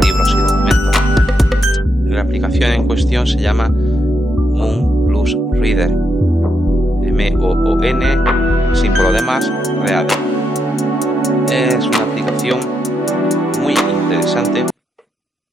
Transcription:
Already playing: D3 G3 A3 B3
0.02 G1 G4 E6, kick, closed hi-hat
0.25 closed hi-hat
0.48 closed hi-hat
0.71 G1 F#6, kick, closed hi-hat
0.94 clap, closed hi-hat
1.17 G1, kick
1.29 cross-stick
1.40 G1, kick, closed hi-hat
1.52 cross-stick
1.63 G6, closed hi-hat
1.74 closed hi-hat
1.86 B1 D3 A3 B3 C#4 F#4
2.54 B1
2.78 clap
3.00 B1
3.46 B1
3.69 B1 D4 E6
4.37 B1 D6
4.61 clap
4.72 D3
4.83 B1
5.06 B1
5.52 E1 E3 G3 F#6, swell
6.21 E2
6.44 clap
6.67 E1
6.90 G1
7.01 E1
7.12 D1
7.35 E1 E4 E6
8.04 E1 F#6
8.27 clap
8.50 E1
8.73 E1
8.95 G6
9.18 D3 A3 B3 C#4 F#4, closed hi-hat
9.41 closed hi-hat
9.65 closed hi-hat
9.87 closed hi-hat
10.10 clap, closed hi-hat
10.56 closed hi-hat
10.79 closed hi-hat
11.02 closed hi-hat
11.25 closed hi-hat
11.48 closed hi-hat
11.71 closed hi-hat
11.93 clap, closed hi-hat
12.28 cross-stick
12.39 closed hi-hat
12.51 cross-stick
12.62 closed hi-hat
12.85 E3 G3 D4 F#4, closed hi-hat
13.08 closed hi-hat
13.31 closed hi-hat
13.54 closed hi-hat
13.76 clap, closed hi-hat
14.22 closed hi-hat
14.45 closed hi-hat

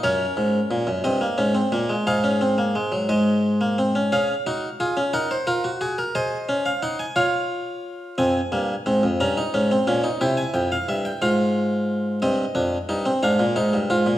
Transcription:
0.03 F#2 C#4 A#4 C#5
0.37 G#2
0.71 A#2
0.87 F#2
1.04 G2 C4 D#5
1.21 A#3
1.38 G#2 C#4
1.55 C4
1.72 A#2 A#3
1.89 G#3
2.07 G#2 D#4 G#4 F5
2.24 C#4
2.41 C4
2.58 A#3
2.75 G#3
2.92 F#3
3.09 G#2 G#3 D#5
3.61 A#3
3.78 C4
3.95 C#4
4.12 C#4 G#4 F5
4.47 D#4 F#4
4.80 F4 G#4
4.97 C#4
5.13 D#4 A#4 F#5
5.31 C5
5.47 F4 A#4
5.64 F#4
5.81 F#4 G#4
5.98 A#4
6.15 G#4 C5 D#5
6.49 C#4
6.66 F5
6.82 D#4 F#5
6.99 G#5
7.16 F4 C#5 F5
8.18 F2 C4 G#5
8.52 G2 A#3
8.86 G#2 C4
9.03 F2
9.20 G2 C#4 A#5
9.37 D#4
9.54 G#2 C#4
9.71 C4
9.87 A#2 C#4
10.04 D#4
10.21 C3 E4 G5
10.37 G#5
10.54 F2 G5
10.72 F5
10.88 G2 E5
11.05 G5
11.22 G#2 F4 F5
12.22 G2 C4 D#5
12.55 F2 D4
12.89 G2 D#4
13.06 C4
13.23 G#2 D4 F5
13.39 A#2
13.56 G#2 D#4
13.73 G2
13.90 G#2 F4
14.06 A#2

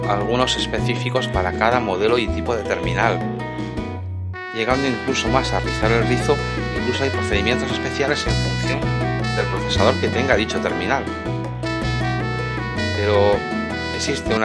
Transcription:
Already playing: B1
0.02 E3 G3 B3 E4 F#4, short guiro
0.21 B2 D#3 A3 B3 F#4, high bongo, long guiro
0.40 D#4, high bongo
0.58 D#3 A3 B3 F#4, high bongo, short guiro
0.77 B2 D#3 A3 B3 F#4, high bongo, short guiro
0.96 muted nylon-string guitar stroke, high bongo, long guiro
1.15 A3 B3 D#4 F#4, high bongo
1.34 E2 F#4, high bongo, low bongo, short guiro
1.52 D#3 A3 B3 F#4, short guiro
1.71 B2 E3 G3 B3 E4, high bongo
1.90 high bongo
2.08 E3 G3 B3 E4, high bongo, short guiro
2.27 E2 E3 G3 B3 E4, high bongo, short guiro
2.46 G4, muted nylon-string guitar stroke, high bongo, long guiro
2.64 G3 B3 E4 B4, high bongo
2.83 B1, high bongo, low bongo, short guiro
3.01 E3 G3 B3 E4 F#4, short guiro
3.20 B2 D#3 A3 B3 F#4, high bongo, long guiro
3.39 D#4, high bongo
3.58 D#3 A3 B3 F#4, high bongo, short guiro
3.76 F#2 D#3 A3 B3 F#4, high bongo, short guiro
4.34 F#4
4.70 E2 B2 E3 G3 B3 E4 G4, high bongo, long guiro
4.89 high bongo
5.07 E3 G3 B3 E4 A4, high bongo, short guiro
5.26 B1 E3 G3 B3 E4 B4, high bongo, short guiro
5.45 muted nylon-string guitar stroke, high bongo, long guiro
5.63 G3 B3 E4 A4, high bongo
5.82 B1 B3 A4, high bongo, low bongo, short guiro
6.01 E3 G3 B3 E4 F#4 G4, short guiro
6.19 B2 D#3 A3 B3 F#4 A4, high bongo
6.39 B4, high bongo
6.57 D#3 A3 B3 F#4, high bongo, short guiro
6.76 F#2 D#3 A3 B3 D#4 F#4 B4, high bongo, short guiro
6.94 muted nylon-string guitar stroke, high bongo, long guiro
7.13 A3 B3 F#4, high bongo
7.32 E2 F#4, high bongo, low bongo, short guiro
7.51 D#3 A3 B3 E4 F#4, short guiro
7.69 B2 E3 G3 B3 E4 G4, high bongo, long guiro
7.89 high bongo
8.07 E3 G3 B3 E4 A4, high bongo, short guiro
8.25 B1 E3 G3 B3 E4 B4, high bongo, short guiro
8.44 muted nylon-string guitar stroke, high bongo, long guiro
8.63 G3 B3 E4 A4, high bongo
8.82 B1 B3 A4, high bongo, low bongo, short guiro
9.00 E3 G3 B3 E4 F#4 G4, short guiro
9.19 B2 D#3 A3 B3 F#4 A4, high bongo, long guiro
9.38 B4, high bongo
9.57 D#3 A3 B3 F#4 B4, high bongo, short guiro
9.69 high bongo
9.75 F#2 D#3 A3 B3 D#4 F#4 B4, short guiro
9.82 high bongo
9.94 muted nylon-string guitar stroke, high bongo, long guiro
10.07 low bongo
10.12 A3 B3 F#4 A4
10.32 E2 F#4, low bongo, short guiro
10.50 D#3 A3 B3 E4 F#4, short guiro
10.57 low bongo
10.69 B2 E3 G3 B3 E4 G4, high bongo, long guiro
10.88 high bongo
11.06 E3 G3 B3 E4 A4, high bongo, short guiro
11.25 B1 E3 G3 B3 E4, high bongo, short guiro
11.44 muted nylon-string guitar stroke, high bongo, long guiro
11.63 G3 B3 E4 A4, high bongo
11.82 B1 B3 A4, high bongo, low bongo, short guiro
12.00 E3 G3 B3 E4 F#4 G4, short guiro
12.18 B2 D#3 A3 B3 F#4 A4, high bongo
12.39 B4, high bongo
12.56 D#3 A3 B3 F#4, high bongo, short guiro
12.75 F#2 D#3 A3 B3 D#4 F#4 B4, high bongo, short guiro
12.94 muted nylon-string guitar stroke, high bongo
13.13 A3 B3 F#4, high bongo
13.32 E2 A4, high bongo, low bongo, short guiro
13.51 D#3 A3 B3 E4 F#4, short guiro
13.69 B2 E3 G3 B3 E4 B4, high bongo, long guiro
13.89 high bongo
14.07 E3 G3 B3 E4, high bongo, short guiro
14.25 G2 E3 G3 B3 E4, high bongo, short guiro
14.29 G4

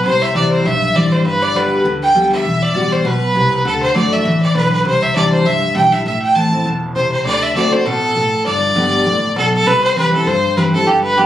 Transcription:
0.05 C2 C3 C5
0.22 E5
0.35 C2 E3 G3 C4 E4 D5
0.52 C5
0.65 B1 G2 E5
0.95 A1 E3 G3 C4 E4 D5
1.12 C5
1.25 G1 G2 B4
1.42 D5
1.55 D3 G3 B3 G4 B4
1.85 D2 D3
2.03 G5
2.15 D3 G3 B3 G4
2.32 E5
2.45 E1 E2
2.62 D5
2.74 A1 E3 G3 B3 F#4
2.92 C5
3.05 B1 B2 B4
3.35 C2 C3
3.65 D2 D3 A4
3.83 C5
3.95 G1 F#3 A3 E4 F#4 D5
4.13 E5
4.25 A1 E3
4.42 D5
4.55 B1 D3 B4
4.73 B4
4.85 C2 C3 C5
5.02 E5
5.15 D2 E3 G3 D4 E4 D5
5.32 C5
5.45 C2 G2 E5
5.75 B1 E3 G3 D4 E4 G5
5.91 D4 E4 E5
6.05 A1 A2 E5
6.22 G5
6.35 E3 A3 C4 E4 A5
6.52 C4 E4
6.65 E1 B2
6.95 C3 C5
7.12 C5
7.25 D2 D3 D5
7.43 E5
7.55 D3 A3 C4 F#4 D5
7.72 C4 F#4 C5
7.85 A1 B2 A4
8.16 A2
8.46 G1 G2 D5
8.75 G1 D3 G3 B3 G4
9.06 A1 A2
9.36 B1 B2 A4
9.54 A4
9.66 C2 C3 B4
9.84 C5
9.96 E3 G3 C4 E4 B4
10.13 C4 E4 A4
10.27 G2 C5
10.56 E3 G3 C4 E4 B4
10.73 C4 E4 A4
10.87 G1 G2 G4
11.03 B4
11.17 D3 G3 B3 G4

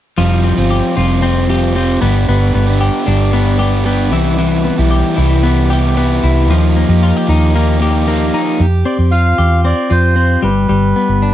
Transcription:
0.18 F1 F3 G3 C4 F4
0.44 C4
0.57 G1 G3 C4 F4
0.70 G4
0.96 F1 F3 G3 C4 F4
1.21 F3 G3 C4 F4
1.48 F3 G3 C4 F4 G4
1.74 F3 G3 C4 F4
2.01 G1 G2 D3 G3 B3 D4 G4
2.29 G1 B3
2.55 G1 B3
2.66 G3 B3 D4 G4
2.81 G4
3.06 G1 G3 B3 D4 G4
3.32 G3 B3 D4 G4
3.58 G3 B3 D4 G4
3.85 G3 B3 D4 G4
4.12 C2 C3 E3 G3 B3 E4 G4
4.39 E3
4.65 B3
4.78 B1 B3 E4 G4
4.91 G4
5.17 C2 G3 B3 E4 G4
5.43 G3 B3 E4 G4
5.70 G3 B3 E4 G4
5.96 G3 B3 E4 G4
6.24 C2 E4
6.48 D#2 D#3 F3 A#3 D#4 G4
6.76 A#3
6.88 F2 A#3 D#4 G4
7.03 F4
7.17 G4
7.27 D#2 F3 A#3 D#4 G4
7.53 F3 A#3 D#4 G4
7.79 F3 A#3 D#4 G4
8.06 F3 A#3 D#4 G4
8.34 D#4
8.60 F2
8.85 C4 D5
8.99 F2
9.11 F4 F5
9.38 E2 G4
9.65 C4 D5
9.90 F2 F4 C5
10.16 C4
10.42 G1 G3 B4
10.69 G1 G3
10.96 B3
11.09 G1
11.22 D4

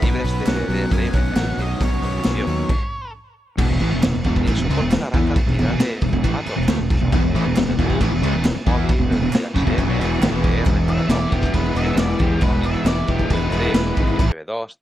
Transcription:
Already playing: B3
0.02 B1 B2 F#3 B3 C#4 F#4 B4, kick, open hi-hat
0.24 B1 B3, open hi-hat
0.35 B3 C#4 F#4
0.46 B1 B2 F#3 B3 C#4 F#4 F#5, snare, clap, open hi-hat
0.58 B3 C#4 F#4
0.68 B1 F#3 B3 C#4 F#4, open hi-hat
0.91 F#2 B3 G#5, kick, open hi-hat
1.03 B3 C#4 F#4
1.13 B1 F#3 B3 C#4 F#4 F#5, kick, clap, open hi-hat
1.36 A1 B2 F#3 B3 C#4 F#4, snare, clap, open hi-hat
1.58 B1 F#3 B3 C#4, open hi-hat
1.62 F#4 D#5
1.81 B1 B2 F#3 B3 C#4 F#4 C#5, kick, open hi-hat
2.02 B1 B3, open hi-hat
2.14 B3 C#4 F#4
2.24 B1 B2 F#3 B3 C#4 F#4, snare, clap, open hi-hat
2.38 B3 C#4 F#4
2.47 D#2 F#3 B3 C#4 F#4, open hi-hat
2.69 kick, crash
3.58 E1 E2 B2, kick, crash
3.69 E1 E2 B2
3.80 A1 A2 E3, crash
3.92 E1 E2 B2
4.03 E1 E2 B2, snare, clap, crash
4.14 E1 E2 B2
4.24 E1 E2 B2 E3, kick, crash
4.36 kick
4.47 A1 A2 E3, kick, clap, crash
4.58 E1 E2 B2
4.68 C#2 C#3 G#3, crash
4.80 E1 E2 B2
4.91 snare, clap, crash
5.02 muted fingered electric bass stroke, muted overdriven electric guitar stroke
5.14 E2 E3 B3 E4, kick, crash
5.36 muted fingered electric bass stroke, muted overdriven electric guitar stroke, kick, crash
5.46 E1 E2 B2
5.58 E1 E2 B2, crash
5.70 E1 E2 B2
5.79 muted fingered electric bass stroke, muted overdriven electric guitar stroke, snare, clap, crash
6.01 E1 E2 B2, kick, crash
6.13 E1 E2 B2, kick
6.23 A1 A2 E3, kick, clap, crash
6.34 muted overdriven electric guitar stroke, muted fingered electric bass stroke
6.46 muted overdriven electric guitar stroke, muted fingered electric bass stroke, crash
6.56 E1 E2 B2
6.68 D2 D3 A3, snare, clap, crash
6.78 E1 E2 B2
6.90 kick, crash
7.01 E1 E2 B2
7.12 E1 E2 B2, kick, crash
7.23 E1 E2 B2
7.34 A1 A2 E3, crash
7.45 E1 E2 B2
7.56 E1 E2 B2, snare, clap, crash
7.68 E1 E2 B2
7.78 E1 E2 B2 E3, kick, crash
7.90 kick
8.00 A1 A2 E3, kick, clap, crash
8.12 E1 E2 B2
8.22 C#2 C#3 G#3, crash
8.33 E1 E2 B2
8.44 snare, clap, crash
8.56 muted distorted electric guitar stroke, muted overdriven electric guitar stroke, muted fingered electric bass stroke
8.66 E2 E3 B3 E4, kick, crash
8.89 muted fingered electric bass stroke, muted overdriven electric guitar stroke, muted distorted electric guitar stroke, kick, crash
8.98 E1 E2 B2
9.10 E1 E2 B2, crash
9.19 E1 E2 B2
9.32 muted overdriven electric guitar stroke, muted fingered electric bass stroke, muted distorted electric guitar stroke, snare, clap, crash
9.54 F#1 F#2 C#3, kick, crash
9.64 E1 E2 B2, kick
9.76 F#1 F#2 C#3, kick, crash
9.87 B1 B2 F#3
9.98 E1 E2 B2 E3, crash
10.20 G#1 G#2 D#3, snare, clap, crash
10.31 E1 E2 B2 E3
10.44 kick, crash
10.65 E1 E2 B2 E3 G#3 B3 E4, kick, crash
10.88 E3 G#3 B3 E4 E5, crash
10.99 E3 G#3 B3 E4
11.08 E1 E2 B2 E3 G#3 B3 E4 D5, snare, clap, crash
11.21 E3 G#3 B3 E4
11.30 E1 B3 G4, kick, crash
11.42 E3 G#3 B3 E4, kick
11.53 E1 G#3 B4, kick, crash
11.65 E3 G#3 B3 E4
11.74 E1 E3 G#3 B3 E4 E5, crash
11.86 E3 G#3 B3 E4
11.96 E1 E2 B2 E3 G#3 B3 E4 D5, snare, clap, crash
12.19 E2 E3 G#3 B3 E4 G4, kick, crash
12.41 E1 E2 B2 E3 G#3 B3 E4 B4, kick, crash
12.63 E3 G#3 B3 E4 E5, crash
12.74 E3 G#3 B3 E4
12.84 E1 E2 B2 E3 G#3 B3 E4 D5, snare, clap, crash
12.95 E3 G#3 B3 E4
13.07 E1 B3 G4, kick, crash
13.18 E3 G#3 B3 E4, kick
13.29 E1 G#3 B4, kick, crash
13.40 E3 G#3 B3 E4
13.51 E1 E3 G#3 B3 E4, crash
13.57 B4
13.63 E3 G#3 B3 E4
13.74 E1 E2 B2 E3 G#3 B3 E4, snare, clap, crash
13.95 G#1 E3 G#3 B3 E4, kick, crash
14.08 E3 G#3 B3 E4
14.19 A1 A2 E3 A3 C#4 E4, kick, crash

